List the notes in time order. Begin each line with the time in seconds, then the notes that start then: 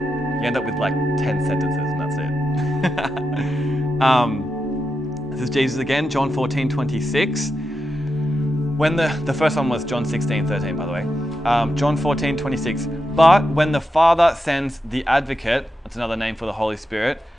Already playing: D3 B3 C#4 F#4 A4 A5
2.96 A3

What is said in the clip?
You end up with like 10 sentences, and that's it. Um, this is Jesus again, John 14, 26. When the, the first one was John 16, 13, by the way. Um, John 14, 26. But when the Father sends the advocate, that's another name for the Holy Spirit,